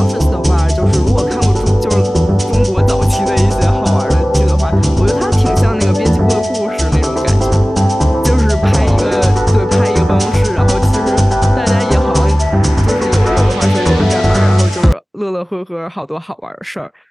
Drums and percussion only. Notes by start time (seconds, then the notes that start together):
0.09 cabasa
0.20 cabasa
0.45 cabasa
0.58 cabasa
0.69 cabasa
0.93 cabasa
1.07 cabasa
1.18 cabasa
1.31 cabasa
1.42 cabasa
1.56 cabasa
1.67 cabasa
1.91 cabasa
2.04 cabasa
2.15 cabasa
2.40 cabasa
2.53 cabasa
2.64 cabasa
2.89 cabasa
3.02 cabasa
3.13 cabasa
3.26 cabasa
3.37 cabasa
3.51 cabasa
3.62 cabasa
3.86 cabasa
4.00 cabasa
4.11 cabasa
4.35 cabasa
4.48 cabasa
4.59 cabasa
4.83 cabasa
4.97 cabasa
5.08 cabasa
5.21 cabasa
5.32 cabasa
5.46 cabasa
5.57 cabasa
5.81 cabasa
5.95 cabasa
6.06 cabasa
6.30 cabasa
6.43 cabasa
6.54 cabasa
6.79 cabasa
6.92 cabasa
7.03 cabasa
7.17 cabasa
7.28 cabasa
7.41 cabasa
7.52 cabasa
7.77 cabasa
7.90 cabasa
8.01 cabasa
8.25 cabasa
8.38 cabasa
8.49 cabasa
8.74 cabasa
8.87 cabasa
8.98 cabasa
9.12 cabasa
9.23 cabasa
9.36 cabasa
9.47 cabasa
9.72 cabasa
9.85 cabasa
9.96 cabasa
10.20 cabasa
10.34 cabasa
10.45 cabasa
10.69 cabasa
10.82 cabasa
10.93 cabasa
11.07 cabasa
11.18 cabasa
11.31 cabasa
11.42 cabasa
11.67 cabasa
11.80 cabasa
11.91 cabasa
12.15 cabasa
12.29 cabasa
12.40 cabasa
12.64 cabasa
12.78 cabasa
12.88 cabasa
13.02 cabasa
13.13 cabasa
13.26 cabasa
13.37 cabasa
13.50 cabasa
13.62 cabasa
13.75 cabasa
13.86 cabasa
14.10 cabasa
14.24 cabasa
14.35 cabasa
14.59 cabasa
14.73 cabasa
14.83 kick, closed hi-hat, crash, cabasa